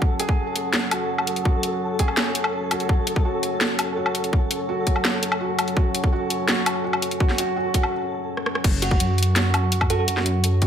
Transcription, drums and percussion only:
0.02 kick
0.20 closed hi-hat
0.29 kick
0.56 closed hi-hat
0.73 snare
0.91 closed hi-hat, low woodblock
1.18 low woodblock
1.27 closed hi-hat
1.36 closed hi-hat
1.45 kick
1.63 closed hi-hat
1.99 kick, closed hi-hat
2.08 low woodblock
2.17 snare
2.35 closed hi-hat
2.44 low woodblock
2.71 closed hi-hat, low woodblock
2.80 closed hi-hat
2.89 kick
3.07 closed hi-hat
3.16 kick
3.43 closed hi-hat
3.61 snare
3.79 closed hi-hat, low woodblock
4.06 low woodblock
4.15 closed hi-hat
4.24 closed hi-hat
4.33 kick
4.51 closed hi-hat
4.87 kick, closed hi-hat
4.96 low woodblock
5.05 snare
5.23 closed hi-hat
5.32 low woodblock
5.59 closed hi-hat, low woodblock
5.68 closed hi-hat
5.77 kick
5.95 closed hi-hat
6.04 kick
6.30 closed hi-hat
6.48 snare
6.66 closed hi-hat, low woodblock
6.93 low woodblock
7.02 closed hi-hat
7.11 closed hi-hat
7.20 kick
7.29 snare
7.38 closed hi-hat
7.74 kick, closed hi-hat
7.83 low woodblock
8.37 cross-stick
8.46 cross-stick
8.55 cross-stick
8.64 kick, closed hi-hat, crash
8.82 closed hi-hat
8.91 kick
9.00 closed hi-hat
9.18 closed hi-hat
9.23 closed hi-hat
9.36 snare, closed hi-hat
9.54 closed hi-hat, low woodblock
9.72 closed hi-hat
9.81 kick, low woodblock
9.90 closed hi-hat
10.08 closed hi-hat
10.17 snare
10.26 closed hi-hat
10.44 closed hi-hat
10.62 kick, closed hi-hat

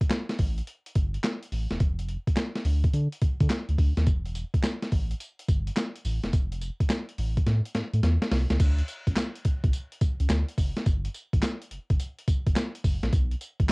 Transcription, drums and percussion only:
0.01 kick, closed hi-hat
0.10 snare, clap, closed hi-hat
0.29 snare, closed hi-hat
0.39 kick, open hi-hat
0.58 closed hi-hat
0.67 closed hi-hat
0.86 closed hi-hat
0.95 kick, closed hi-hat
1.14 closed hi-hat
1.24 snare, clap, closed hi-hat
1.43 closed hi-hat
1.52 open hi-hat
1.71 snare, closed hi-hat
1.80 kick, closed hi-hat
1.99 closed hi-hat
2.09 closed hi-hat
2.27 kick, closed hi-hat
2.37 snare, clap, closed hi-hat
2.56 snare, closed hi-hat
2.65 open hi-hat
2.84 kick, closed hi-hat
2.94 closed hi-hat
3.12 closed hi-hat
3.22 kick, closed hi-hat
3.40 kick, closed hi-hat
3.50 snare, clap, closed hi-hat
3.69 closed hi-hat
3.78 kick, open hi-hat
3.97 snare, closed hi-hat
4.07 kick, closed hi-hat, tambourine
4.26 closed hi-hat
4.35 closed hi-hat, tambourine
4.54 kick, closed hi-hat
4.63 snare, clap, closed hi-hat, tambourine
4.82 snare, closed hi-hat
4.92 kick, open hi-hat
5.11 closed hi-hat
5.20 closed hi-hat, tambourine
5.39 closed hi-hat
5.48 kick, closed hi-hat, tambourine
5.67 closed hi-hat
5.76 snare, clap, closed hi-hat, tambourine
5.96 closed hi-hat
6.05 open hi-hat, tambourine
6.24 snare, closed hi-hat
6.33 kick, closed hi-hat, tambourine
6.52 closed hi-hat
6.62 closed hi-hat, tambourine
6.80 kick, closed hi-hat
6.90 snare, clap, closed hi-hat, tambourine
7.09 closed hi-hat
7.18 open hi-hat
7.37 kick, closed hi-hat
7.47 snare, closed hi-hat
7.65 closed hi-hat
7.75 snare, closed hi-hat
7.94 closed hi-hat
8.03 snare, closed hi-hat
8.22 snare, closed hi-hat
8.32 snare, open hi-hat
8.50 snare, closed hi-hat
8.60 kick, closed hi-hat, crash, tambourine
8.78 closed hi-hat
8.88 closed hi-hat, tambourine
9.07 kick, closed hi-hat
9.16 snare, clap, closed hi-hat, tambourine
9.35 closed hi-hat
9.45 kick, closed hi-hat
9.64 kick, closed hi-hat
9.73 closed hi-hat, tambourine
9.92 closed hi-hat
10.01 kick, closed hi-hat, tambourine
10.20 closed hi-hat
10.29 snare, clap, closed hi-hat, tambourine
10.49 closed hi-hat
10.58 kick, open hi-hat, tambourine
10.77 snare, closed hi-hat
10.86 kick, closed hi-hat, tambourine
11.05 closed hi-hat
11.14 closed hi-hat, tambourine
11.33 kick, closed hi-hat
11.43 snare, clap, closed hi-hat, tambourine
11.62 closed hi-hat
11.71 closed hi-hat
11.90 kick, closed hi-hat
12.00 closed hi-hat, tambourine
12.19 closed hi-hat
12.28 kick, closed hi-hat, tambourine
12.47 kick, closed hi-hat
12.56 snare, clap, closed hi-hat, tambourine
12.75 closed hi-hat
12.84 kick, open hi-hat, tambourine
13.03 snare, closed hi-hat
13.13 kick, closed hi-hat, tambourine
13.31 closed hi-hat
13.41 closed hi-hat, tambourine
13.60 kick, closed hi-hat

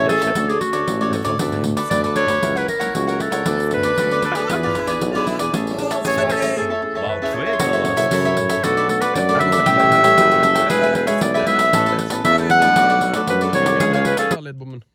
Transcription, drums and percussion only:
0.09 pandeiro
0.22 pandeiro
0.35 pandeiro
0.49 pandeiro
0.61 pandeiro
0.73 pandeiro
0.88 pandeiro
1.01 pandeiro
1.13 pandeiro
1.25 pandeiro
1.39 pandeiro
1.52 pandeiro
1.64 pandeiro
1.77 pandeiro
1.91 pandeiro
2.04 pandeiro
2.16 pandeiro
2.28 pandeiro
2.43 pandeiro
2.57 pandeiro
2.68 pandeiro
2.81 pandeiro
2.95 pandeiro
3.09 pandeiro
3.20 pandeiro
3.32 pandeiro
3.46 pandeiro
3.60 pandeiro
3.71 pandeiro
3.83 pandeiro
3.98 pandeiro
4.11 pandeiro
4.22 pandeiro
4.35 pandeiro
4.50 pandeiro
4.63 pandeiro
4.75 pandeiro
4.87 pandeiro
5.01 pandeiro
5.15 pandeiro
5.27 pandeiro
5.39 pandeiro
5.54 pandeiro
5.67 pandeiro
5.78 pandeiro
5.91 pandeiro
6.05 pandeiro
6.18 pandeiro
6.30 pandeiro
6.42 pandeiro
7.59 pandeiro
7.73 pandeiro
7.85 pandeiro
7.97 pandeiro
8.11 pandeiro
8.25 pandeiro
8.37 pandeiro
8.49 pandeiro
8.64 pandeiro
8.77 pandeiro
8.89 pandeiro
9.02 pandeiro
9.15 pandeiro
9.29 pandeiro
9.40 pandeiro
9.52 pandeiro
9.66 pandeiro
9.79 pandeiro
9.92 pandeiro
10.04 pandeiro
10.18 pandeiro
10.31 pandeiro
10.43 pandeiro
10.55 pandeiro
10.70 pandeiro
10.83 pandeiro
10.95 pandeiro
11.07 pandeiro
11.21 pandeiro
11.35 pandeiro
11.47 pandeiro
11.59 pandeiro
11.73 pandeiro
11.86 pandeiro
11.99 pandeiro
12.10 pandeiro
12.25 pandeiro
12.38 pandeiro
12.50 pandeiro
12.62 pandeiro
12.76 pandeiro
12.90 pandeiro
13.01 pandeiro
13.14 pandeiro
13.27 pandeiro
13.41 pandeiro
13.53 pandeiro
13.66 pandeiro
13.80 pandeiro
13.93 pandeiro
14.05 pandeiro
14.17 pandeiro
14.31 pandeiro

